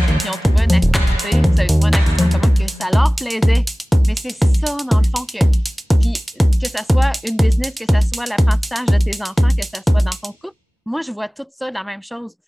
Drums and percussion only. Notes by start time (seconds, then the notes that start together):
0.08 closed hi-hat
0.20 open hi-hat
0.33 closed hi-hat
0.45 kick, closed hi-hat
0.58 closed hi-hat
0.70 open hi-hat, low conga
0.82 closed hi-hat
0.95 kick, clap, closed hi-hat
1.07 closed hi-hat
1.19 open hi-hat
1.32 closed hi-hat
1.44 kick, closed hi-hat, low conga
1.57 closed hi-hat
1.69 open hi-hat
1.82 closed hi-hat
1.94 kick, clap, closed hi-hat
2.06 closed hi-hat
2.19 open hi-hat, low conga
2.31 closed hi-hat
2.43 kick, closed hi-hat
2.56 closed hi-hat
2.68 open hi-hat
2.81 closed hi-hat
2.93 kick, closed hi-hat
3.06 closed hi-hat
3.18 open hi-hat
3.30 closed hi-hat
3.42 kick, closed hi-hat
3.55 closed hi-hat
3.67 open hi-hat
3.80 closed hi-hat
3.92 kick, closed hi-hat
4.05 closed hi-hat
4.17 open hi-hat
4.30 closed hi-hat
4.42 kick, closed hi-hat
4.54 closed hi-hat
4.67 open hi-hat
4.79 closed hi-hat
4.91 kick, closed hi-hat
5.04 closed hi-hat
5.16 open hi-hat
5.29 closed hi-hat
5.41 kick, closed hi-hat
5.53 closed hi-hat
5.66 open hi-hat
5.78 closed hi-hat
5.90 kick, closed hi-hat
6.03 closed hi-hat
6.15 open hi-hat
6.28 closed hi-hat
6.40 kick, closed hi-hat
6.53 closed hi-hat
6.65 open hi-hat
6.77 closed hi-hat
6.90 kick, closed hi-hat
7.02 closed hi-hat
7.14 open hi-hat
7.27 closed hi-hat
7.39 kick, closed hi-hat
7.52 closed hi-hat
7.64 open hi-hat
7.77 closed hi-hat
7.89 kick, closed hi-hat
8.01 closed hi-hat
8.14 open hi-hat
8.26 closed hi-hat
8.38 kick, closed hi-hat
8.51 closed hi-hat
8.63 open hi-hat
8.76 closed hi-hat
8.88 kick, closed hi-hat
9.01 closed hi-hat
9.13 open hi-hat
9.25 closed hi-hat
9.38 kick, closed hi-hat
9.50 closed hi-hat
9.62 open hi-hat
9.75 closed hi-hat
9.87 kick, closed hi-hat
10.00 closed hi-hat
10.12 open hi-hat
10.25 closed hi-hat